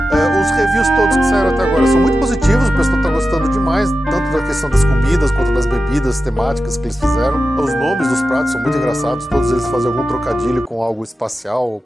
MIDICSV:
0, 0, Header, 1, 5, 480
1, 0, Start_track
1, 0, Key_signature, -2, "minor"
1, 0, Tempo, 656455
1, 87, Time_signature, 7, 3, 24, 8
1, 7791, End_track
2, 0, Start_track
2, 0, Title_t, "Oboe"
2, 0, Program_c, 0, 68
2, 0, Note_on_c, 0, 77, 84
2, 106, Note_on_c, 0, 79, 101
2, 117, Note_off_c, 0, 77, 0
2, 1536, Note_off_c, 0, 79, 0
2, 1775, Note_on_c, 0, 70, 77
2, 2242, Note_on_c, 0, 75, 81
2, 2253, Note_off_c, 0, 70, 0
2, 2482, Note_on_c, 0, 74, 74
2, 2493, Note_off_c, 0, 75, 0
2, 2952, Note_off_c, 0, 74, 0
2, 2957, Note_on_c, 0, 72, 74
2, 3194, Note_on_c, 0, 70, 68
2, 3204, Note_off_c, 0, 72, 0
2, 3432, Note_off_c, 0, 70, 0
2, 3436, Note_on_c, 0, 70, 72
2, 4854, Note_off_c, 0, 70, 0
2, 5129, Note_on_c, 0, 74, 85
2, 5613, Note_on_c, 0, 79, 80
2, 5624, Note_off_c, 0, 74, 0
2, 5851, Note_on_c, 0, 77, 84
2, 5862, Note_off_c, 0, 79, 0
2, 6330, Note_on_c, 0, 75, 74
2, 6341, Note_off_c, 0, 77, 0
2, 6574, Note_on_c, 0, 74, 63
2, 6585, Note_off_c, 0, 75, 0
2, 6807, Note_off_c, 0, 74, 0
2, 6811, Note_on_c, 0, 74, 74
2, 7791, Note_off_c, 0, 74, 0
2, 7791, End_track
3, 0, Start_track
3, 0, Title_t, "Cello"
3, 0, Program_c, 1, 42
3, 573, Note_on_c, 1, 63, 72
3, 822, Note_on_c, 1, 65, 79
3, 833, Note_off_c, 1, 63, 0
3, 1175, Note_off_c, 1, 65, 0
3, 1183, Note_on_c, 1, 69, 86
3, 1287, Note_off_c, 1, 69, 0
3, 1300, Note_on_c, 1, 67, 84
3, 1744, Note_off_c, 1, 67, 0
3, 7791, End_track
4, 0, Start_track
4, 0, Title_t, "Felt piano"
4, 0, Program_c, 2, 0
4, 87, Note_on_c, 2, 62, 87
4, 434, Note_off_c, 2, 62, 0
4, 810, Note_on_c, 2, 60, 67
4, 983, Note_off_c, 2, 60, 0
4, 1049, Note_on_c, 2, 58, 67
4, 1222, Note_off_c, 2, 58, 0
4, 1293, Note_on_c, 2, 60, 88
4, 1464, Note_off_c, 2, 60, 0
4, 1531, Note_on_c, 2, 58, 64
4, 1703, Note_off_c, 2, 58, 0
4, 1765, Note_on_c, 2, 62, 71
4, 1939, Note_off_c, 2, 62, 0
4, 2008, Note_on_c, 2, 60, 57
4, 2181, Note_off_c, 2, 60, 0
4, 2249, Note_on_c, 2, 58, 61
4, 2422, Note_off_c, 2, 58, 0
4, 2492, Note_on_c, 2, 60, 60
4, 2837, Note_off_c, 2, 60, 0
4, 2973, Note_on_c, 2, 62, 75
4, 3318, Note_off_c, 2, 62, 0
4, 3448, Note_on_c, 2, 67, 70
4, 3621, Note_off_c, 2, 67, 0
4, 3686, Note_on_c, 2, 67, 57
4, 3860, Note_off_c, 2, 67, 0
4, 3933, Note_on_c, 2, 65, 60
4, 4105, Note_off_c, 2, 65, 0
4, 4172, Note_on_c, 2, 67, 69
4, 4518, Note_off_c, 2, 67, 0
4, 4654, Note_on_c, 2, 58, 70
4, 4999, Note_off_c, 2, 58, 0
4, 5134, Note_on_c, 2, 62, 76
4, 5306, Note_off_c, 2, 62, 0
4, 5366, Note_on_c, 2, 60, 56
4, 5541, Note_off_c, 2, 60, 0
4, 5612, Note_on_c, 2, 58, 62
4, 5785, Note_off_c, 2, 58, 0
4, 5846, Note_on_c, 2, 60, 60
4, 6194, Note_off_c, 2, 60, 0
4, 6327, Note_on_c, 2, 50, 72
4, 6675, Note_off_c, 2, 50, 0
4, 6811, Note_on_c, 2, 65, 71
4, 6984, Note_off_c, 2, 65, 0
4, 7049, Note_on_c, 2, 65, 60
4, 7222, Note_off_c, 2, 65, 0
4, 7293, Note_on_c, 2, 62, 63
4, 7465, Note_off_c, 2, 62, 0
4, 7534, Note_on_c, 2, 65, 54
4, 7791, Note_off_c, 2, 65, 0
4, 7791, End_track
5, 0, Start_track
5, 0, Title_t, "Upright bass"
5, 0, Program_c, 3, 32
5, 98, Note_on_c, 3, 29, 77
5, 1743, Note_off_c, 3, 29, 0
5, 1776, Note_on_c, 3, 31, 76
5, 3423, Note_off_c, 3, 31, 0
5, 3458, Note_on_c, 3, 31, 74
5, 5105, Note_off_c, 3, 31, 0
5, 5137, Note_on_c, 3, 34, 74
5, 6784, Note_off_c, 3, 34, 0
5, 6810, Note_on_c, 3, 34, 72
5, 7791, Note_off_c, 3, 34, 0
5, 7791, End_track
0, 0, End_of_file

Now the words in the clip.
É, Os reviews todos que saíram até agora são muito positivos, o pessoal tá gostando demais, tanto da questão das comidas quanto das bebidas temáticas que eles fizeram. Os nomes dos pratos são muito engraçados, todos eles fazem algum trocadilho com algo espacial,